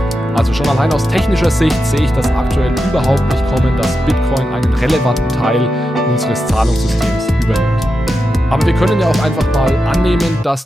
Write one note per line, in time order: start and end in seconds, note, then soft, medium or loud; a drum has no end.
0.00 0.50 A1 medium
0.00 0.61 A2 medium
0.00 2.22 C#3 medium
0.00 0.61 E3 medium
0.00 2.22 A3 medium
0.00 0.58 B3 medium
0.00 6.45 B3 medium
0.00 2.22 E4 medium
0.00 0.59 A4 medium
0.00 0.59 C#5 medium
0.11 closed hi-hat medium
0.38 kick medium
0.38 closed hi-hat soft
0.64 0.87 A1 medium
0.64 1.14 B3 medium
0.64 1.14 A4 medium
0.64 1.15 C#5 medium
0.64 snare medium
0.64 closed hi-hat medium
0.91 1.13 A1 medium
0.91 closed hi-hat medium
1.04 closed hi-hat medium
1.17 1.40 A1 medium
1.17 1.67 B3 medium
1.17 1.67 A4 medium
1.17 1.68 E5 medium
1.17 kick medium
1.17 closed hi-hat medium
1.44 1.66 A1 medium
1.44 kick medium
1.44 closed hi-hat medium
1.70 1.93 A1 medium
1.70 2.20 B3 medium
1.70 2.20 A4 medium
1.70 2.21 E5 medium
1.70 snare loud
1.70 closed hi-hat medium
1.97 2.19 A1 medium
1.97 kick medium
1.97 closed hi-hat medium
2.24 2.68 E1 medium
2.24 3.00 B2 medium
2.24 4.08 E3 medium
2.24 4.08 G3 medium
2.24 2.73 B3 medium
2.24 4.08 G4 medium
2.24 2.74 G4 medium
2.24 2.74 E5 medium
2.24 kick medium
2.24 closed hi-hat medium
2.51 kick medium
2.51 closed hi-hat medium
2.76 2.99 E1 medium
2.76 3.26 B3 medium
2.76 3.27 G4 medium
2.76 3.27 E5 medium
2.76 snare loud
2.76 closed hi-hat medium
3.03 3.31 F#1 medium
3.03 closed hi-hat medium
3.17 closed hi-hat medium
3.30 3.52 E1 medium
3.30 3.79 B3 medium
3.30 3.80 G4 medium
3.30 3.80 E5 medium
3.30 kick medium
3.30 closed hi-hat medium
3.57 3.79 E1 medium
3.57 kick medium
3.57 closed hi-hat medium
3.83 4.05 E1 loud
3.83 4.08 B3 medium
3.83 4.10 G4 medium
3.83 4.11 E5 medium
3.83 snare loud
3.83 closed hi-hat medium
4.09 4.76 B1 medium
4.09 6.46 D3 medium
4.09 6.46 A3 medium
4.09 4.84 B3 medium
4.09 6.46 F#4 medium
4.09 4.84 A4 medium
4.09 4.85 D5 medium
4.09 kick medium
4.09 closed hi-hat medium
4.37 closed hi-hat medium
4.63 kick medium
4.63 closed hi-hat soft
4.77 snare soft
4.89 5.12 B1 loud
4.89 5.39 B3 medium
4.89 5.39 A4 medium
4.89 5.40 D5 medium
4.89 snare medium
4.89 closed hi-hat medium
5.17 5.39 B1 medium
5.17 closed hi-hat medium
5.30 closed hi-hat medium
5.42 5.92 B3 medium
5.42 5.92 A4 medium
5.42 5.93 D5 medium
5.95 6.45 B3 medium
5.95 6.45 A4 medium
5.95 6.46 D5 loud
5.95 6.21 A5 medium
6.23 6.47 E5 medium
6.48 7.13 A1 loud
6.48 10.44 C3 medium
6.48 10.44 E3 medium
6.48 6.84 A3 medium
6.48 10.44 A3 medium
6.48 6.84 C4 soft
6.48 6.85 E4 medium
6.48 8.60 E4 medium
6.48 kick loud
6.48 closed hi-hat loud
6.48 crash medium
6.76 closed hi-hat medium
6.89 snare soft
7.01 7.52 E4 medium
7.01 7.56 E5 medium
7.01 snare loud
7.01 closed hi-hat medium
7.29 7.51 A1 loud
7.29 kick medium
7.29 closed hi-hat medium
7.42 closed hi-hat medium
7.54 7.77 A1 medium
7.54 8.05 C4 medium
7.54 8.09 C5 loud
7.54 closed hi-hat medium
7.82 8.04 A1 medium
7.82 closed hi-hat medium
8.07 8.30 A1 loud
8.07 8.58 B3 medium
8.07 8.62 B4 medium
8.07 snare loud
8.07 closed hi-hat loud
8.35 8.57 A1 medium
8.35 kick medium
8.35 closed hi-hat medium
8.60 9.25 A1 medium
8.60 8.87 A3 medium
8.60 8.87 C4 soft
8.60 10.44 D4 medium
8.60 9.40 E4 medium
8.60 8.86 A4 medium
8.60 kick loud
8.60 closed hi-hat loud
8.87 9.38 C4 medium
8.87 9.42 C5 loud
8.87 closed hi-hat medium
9.01 snare soft
9.14 snare loud
9.14 closed hi-hat medium
9.40 9.63 A1 loud
9.40 9.65 A3 soft
9.40 9.65 C4 soft
9.40 9.66 D4 medium
9.40 9.65 E4 medium
9.40 9.68 D5 medium
9.40 kick medium
9.40 closed hi-hat medium
9.54 closed hi-hat medium
9.66 9.90 A1 loud
9.66 10.44 E4 medium
9.66 10.43 E5 medium
9.66 kick medium
9.66 closed hi-hat medium
9.94 10.16 A1 loud
9.94 closed hi-hat medium
10.20 10.43 A1 medium
10.20 snare loud
10.20 closed hi-hat loud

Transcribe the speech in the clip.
Also schon allein aus technischer Sicht sehe ich das aktuell überhaupt nicht kommen, dass Bitcoin einen relevanten Teil unseres Zahlungssystems übernimmt. Aber wir können ja auch einfach mal annehmen, dass